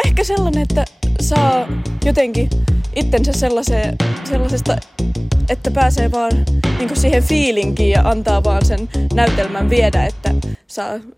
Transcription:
<<
  \new Staff \with { instrumentName = "Analog synth bass" } { \clef bass \time 4/4 \key des \major \tempo 4 = 91 bes,,16 r16 bes,,16 bes,,16 bes,,16 r16 bes,,16 bes,,16 bes,16 r16 bes,,16 bes,,16 bes,,16 r16 bes,,16 bes,,16 | bes,,16 r16 bes,,16 bes,,16 bes,,16 r16 bes,,16 bes,,16 bes,16 r16 bes,,16 bes,,16 bes,,16 r16 bes,,16 bes,,16 | des,16 r16 des,16 des,16 des,16 r16 des,16 des,16 aes,,16 r16 des,16 des,16 des,16 r16 des,16 des,16 | des,16 r16 des,16 des,16 des,16 r16 des,16 des,16 aes,,16 r16 des,16 des,16 des,16 r16 des,16 aes,,16 | }
  \new DrumStaff \with { instrumentName = "Drums" } \drummode { \time 4/4 <hh bd>16 hh16 hh16 hh16 hh16 hh16 hh16 hh16 <hh sn>16 hh8 hh16 hh16 hh16 hh16 hh16 | <hh bd>16 hh16 hh16 hh16 hh16 hh16 hh16 hh16 <hh sn>16 hh8 hh16 hh16 hh16 hh16 hh16 | <hh bd>16 hh16 hh16 hh16 hh16 hh16 hh16 hh16 <hh sn>16 hh8 hh16 hh16 hh16 hh16 hh16 | <hh bd>16 hh16 hh16 hh16 <hh bd>16 hh16 hh16 hh16 <hh sn>16 hh8 hh16 <hh bd>16 hh16 hh16 hh16 | }
>>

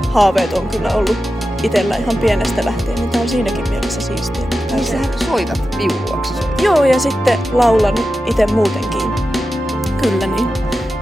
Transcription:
<<
  \new Staff \with { instrumentName = "Ambient pad" } { \time 4/4 \key bes \lydian \tempo 4 = 174 << { des''1~ | des''1~ | des''1~ | des''1 |
d''1~ | d''1 | c''1~ | c''1 | } \\ { <bes aes'>1~ | <bes aes'>1~ | <bes aes'>1~ | <bes aes'>1 |
<c' f'>1~ | <c' f'>1~ | <c' f'>1~ | <c' f'>1 | } >> }
  \new Staff \with { instrumentName = "Harp" } { \time 4/4 \key bes \lydian r8 des'8 aes'8 des'8 r8 des'8 r8 des'8 | aes'8 des'8 r8 des'8 r8 des'8 aes'8 des'8 | r8 des'8 r8 des'8 aes'8 des'8 r8 des'8 | r8 des'8 aes'8 des'8 r8 des'8 r8 des'8 |
r8 c'8 f'8 c'8 r8 c'8 r8 c'8 | f'8 c'8 r8 c'8 r8 c'8 f'8 c'8 | r8 c'8 r8 c'8 f'8 c'8 r8 c'8 | r8 c'8 f'8 c'8 r8 c'8 r8 f'8 | }
  \new Staff \with { instrumentName = "Grand piano" } { \time 4/4 \key bes \lydian <f bes des' aes'>4.~ <f bes des' aes'>16 <f bes des' aes'>16 r16 <f bes des' bes'>4.~ <f bes des' bes'>16 | <f bes des' aes'>4.~ <f bes des' aes'>16 <f bes des' aes'>16 r16 <f bes des' bes'>4.~ <f bes des' bes'>16 | <f bes des' aes'>4.~ <f bes des' aes'>16 <f bes des' aes'>16 r16 <f bes des' bes'>4.~ <f bes des' bes'>16 | <f bes des' aes'>4.~ <f bes des' aes'>16 <f bes des' aes'>16 r16 <f bes des' bes'>4.~ <f bes des' bes'>16 |
<f c' d' a'>4.~ <f c' d' a'>16 <f c' d' a'>16 r16 <f c' d' c''>4.~ <f c' d' c''>16 | <f c' d' a'>4.~ <f c' d' a'>16 <f c' d' a'>16 r16 <f c' d' c''>4.~ <f c' d' c''>16 | <f c' d' a'>4.~ <f c' d' a'>16 <f c' d' a'>16 r16 <f c' d' c''>4.~ <f c' d' c''>16 | <f c' d' a'>4.~ <f c' d' a'>16 <f c' d' a'>16 r16 <f c' d' c''>8 <f c' d' c''>8. <f c' d' d''>16 r16 | }
  \new Staff \with { instrumentName = "Detuned saw bass" } { \clef bass \time 4/4 \key bes \lydian bes,,16 r16 ees,4 f,,4 bes,,4.~ | bes,,8 ees,4 f,,4 bes,,4. | bes,,16 r16 ees,4 f,,4 bes,,4.~ | bes,,8 ees,4 f,,4 r8 bes,,16 r16 des,8 |
d,16 r16 g,4 a,,4 d,4.~ | d,8 g,4 a,,4 d,4. | d,16 r16 g,4 a,,4 d,4.~ | d,8 g,4 a,,4 d,8 a,,16 d,8. | }
  \new DrumStaff \with { instrumentName = "Drums" } \drummode { \time 4/4 <hh bd>8 hh8 <hh sn>8 hh8 hh8 <hh bd>8 <hh sn>8 hh8 | hh8 hh8 <hh sn>8 hh8 hh8 <hh bd>8 <hh sn>8 hh8 | <hh bd>8 hh8 <hh sn>8 hh8 hh8 <hh bd>8 <hh sn>8 hh8 | hh8 <hh bd>8 <hh sn>16 hh16 hh16 <hh sn>16 hh8 <hh bd>16 hh16 <hh sn>8 hh16 hh16 |
<hh bd>8 hh8 <hh sn>8 hh8 hh8 <hh bd>8 <hh sn>8 hh8 | hh8 hh8 <hh sn>8 hh8 hh8 <hh bd>8 <hh sn>8 hh8 | <hh bd>8 hh8 <hh sn>8 hh8 hh8 <hh bd>8 <hh sn>8 hh8 | hh8 <hh bd>8 <hh sn>8 hh8 hh8 <hh bd>8 <hh sn>16 bd16 hh8 | }
>>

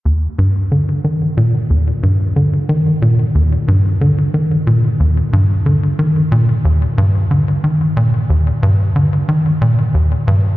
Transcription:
\new Staff \with { instrumentName = "Analog synth bass" } { \clef bass \time 4/4 \key ees \major \tempo 4 = 91 ees,8 g,8 d8 ees8 bes,8 ees,8 g,8 d8 | ees8 bes,8 ees,8 g,8 d8 ees8 bes,8 ees,8 | g,8 d8 ees8 bes,8 ees,8 g,8 d8 ees8 | bes,8 ees,8 g,8 d8 ees8 bes,8 ees,8 g,8 | }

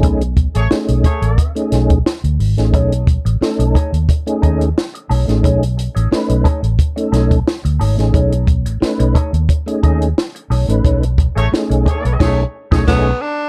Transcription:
<<
  \new Staff \with { instrumentName = "Horn section" } { \time 4/4 \key b \mixolydian \tempo 4 = 89 r8. <a gis' cis''>16 r8 <a gis' cis''>8. r4. r16 | r1 | r1 | r1 |
r8. <a gis' cis''>16 r8 <a gis' cis''>8 <a gis' cis''>8 r16 <a gis' cis''>16 <a gis' cis''>8 r8 | }
  \new Staff \with { instrumentName = "Clean electric guitar" } { \time 4/4 \key b \mixolydian r1 | <a dis' gis' cis''>8 r4 <a dis' gis' cis''>16 r8. <a dis' gis' dis''>16 r8. <a dis' gis' cis''>16 r16 | <a dis' gis' cis''>16 r8 <a dis' gis' cis''>16 r8 <a dis' gis' cis''>16 r8. <a dis' gis' cis''>16 r8. <a dis' gis' cis''>16 r16 | <a dis' gis' cis''>8 r4 <a dis' gis' cis''>16 r8. <a dis' gis' dis''>16 r8. <a dis' gis' cis''>16 r16 |
<a dis' gis' cis''>16 r8 <a dis' gis' cis''>16 r8 <a dis' gis' cis''>16 r16 <a dis' gis' cis''>8 r16 <a dis' gis' cis''>16 <a dis' gis' cis''>8 r8 | }
  \new Staff \with { instrumentName = "Tonewheel organ" } { \time 4/4 \key b \mixolydian <a cis' dis' gis'>16 r8. <a cis' dis' gis'>8 r8. <a cis' dis' gis'>8. r8. <a cis' dis' gis'>16~ | <a cis' dis' gis'>16 r8. <a cis' dis' a'>8 r8. <a cis' dis' gis'>8. r8. <a cis' dis' gis'>16~ | <a cis' dis' gis'>16 r8. <a cis' dis' b'>8 r8. <a cis' dis' a'>8. r8. <a cis' dis' gis'>16~ | <a cis' dis' gis'>16 r8. <a cis' dis' b'>8 r8. <a cis' dis' gis'>8. r8. <a cis' dis' b'>16~ |
<a cis' dis' b'>16 r8. <a cis' dis' gis'>8 r8 <a cis' dis' gis'>8 r16 <a cis' dis' gis'>16 <a cis' dis' gis'>8 r8 | }
  \new Staff \with { instrumentName = "Tenor saxophone" } { \time 4/4 \key b \mixolydian r1 | r1 | r1 | r1 |
r2. b8 d'8 | }
  \new Staff \with { instrumentName = "Fingered electric bass" } { \clef bass \time 4/4 \key b \mixolydian b,,8. a,,16 r16 b,,16 r16 a,,16 r8 b,,8 r16 d,16 gis,,16 a,,16 | b,,8. a,,16 r16 b,,16 r16 dis,16 r8 dis,8 r8 b,,16 a,,16 | b,,8. a,,16 r16 b,,16 r16 a,,16 r8 b,,8 r16 d,16 gis,,16 a,,16 | b,,8. a,,16 r16 b,,16 r16 dis,16 r8 dis,8 r8 b,,16 a,,16 |
b,,8. a,,16 r16 b,,16 r16 b,,16 b,,8 r16 b,,16 b,,8 r8 | }
  \new DrumStaff \with { instrumentName = "Drums" } \drummode { \time 4/4 <hh bd>16 hh16 <hh bd>16 hh16 sn16 hh16 <hh bd>16 hh16 <hh bd>16 hh16 <hh sn>16 <hh bd>16 sn16 hh16 hho16 <hh sn>16 | <hh bd>16 hh16 <hh bd>16 hh16 sn16 hh16 <hh bd>16 hh16 <hh bd>16 hh16 <hh bd>16 hh16 sn16 hh16 hho16 <hh sn>16 | <hh bd>16 hh16 hh16 hh16 sn16 hh16 <hh bd>16 hh16 <hh bd>16 hh16 <hh sn>16 <hh bd>16 sn16 hh16 hho16 <hh sn>16 | <hh bd>16 hh16 <hh bd>16 hh16 sn16 hh16 <hh bd>16 hh16 <hh bd>16 hh16 <hh bd>16 hh16 sn16 hh16 hho16 hh16 |
<hh bd>16 hh16 <hh bd>16 hh16 sn16 hh16 <hh bd>16 hh16 <cymc bd sn>8. <bd sn>16 <cymc bd sn>4 | }
>>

